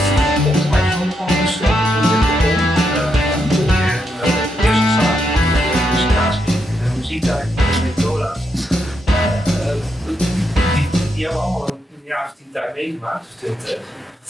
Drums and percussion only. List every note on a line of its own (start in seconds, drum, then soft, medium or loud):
0.17 kick loud
0.17 crash loud
0.36 ride medium
0.36 tambourine medium
0.54 snare loud
0.54 ride loud
0.54 tambourine medium
0.73 kick loud
0.73 ride medium
0.73 tambourine medium
0.92 ride medium
0.92 tambourine medium
1.11 ride medium
1.29 snare loud
1.29 ride loud
1.29 tambourine loud
1.48 ride medium
1.48 tambourine medium
1.66 kick loud
1.66 ride loud
1.85 ride medium
1.85 tambourine medium
2.03 snare loud
2.03 ride loud
2.03 tambourine medium
2.22 kick loud
2.22 ride medium
2.22 tambourine medium
2.40 kick loud
2.40 ride loud
2.40 tambourine medium
2.59 ride medium
2.76 snare loud
2.76 ride loud
2.76 tambourine medium
2.95 ride medium
2.95 tambourine medium
3.14 kick loud
3.14 ride loud
3.32 ride medium
3.32 tambourine medium
3.50 snare loud
3.50 ride loud
3.50 tambourine medium
3.69 kick loud
3.69 ride medium
3.69 tambourine medium
3.89 ride medium
3.89 tambourine medium
4.07 ride medium
4.26 snare loud
4.26 ride loud
4.26 tambourine medium
4.44 ride medium
4.44 tambourine medium
4.63 kick loud
4.63 ride loud
4.63 tambourine soft
4.81 ride medium
4.81 tambourine medium
5.00 snare loud
5.00 ride loud
5.00 tambourine medium
5.18 ride medium
5.18 tambourine medium
5.36 kick loud
5.36 ride medium
5.36 tambourine medium
5.55 kick loud
5.55 ride medium
5.55 tambourine soft
5.73 snare medium
5.73 tambourine loud
5.91 snare medium
5.91 tambourine medium
6.10 kick loud
6.10 open hi-hat medium
6.47 snare loud
6.47 open hi-hat medium
6.47 tambourine medium
6.85 open hi-hat medium
7.22 snare loud
7.22 open hi-hat medium
7.22 tambourine medium
7.60 kick loud
7.60 open hi-hat medium
7.97 snare loud
7.97 open hi-hat medium
7.97 tambourine medium
8.35 open hi-hat medium
8.70 snare loud
8.70 open hi-hat medium
8.70 tambourine loud
9.08 kick loud
9.08 open hi-hat medium
9.45 snare loud
9.45 open hi-hat medium
9.45 tambourine medium
9.83 open hi-hat medium
10.20 snare loud
10.20 open hi-hat medium
10.20 tambourine loud
10.57 kick loud
10.57 open hi-hat medium
10.93 snare loud
10.93 open hi-hat medium
10.93 tambourine medium
11.31 open hi-hat medium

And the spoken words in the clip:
op de randje van de pandemie stonden toen dit begon. Uh, ik bedoel, ik me de eerste SARS, ik me de Mexicaanse griep, ik herinner me Zika, ik ebola. Die, hebben we allemaal een jaar of tien tijd meegemaakt, of twintig.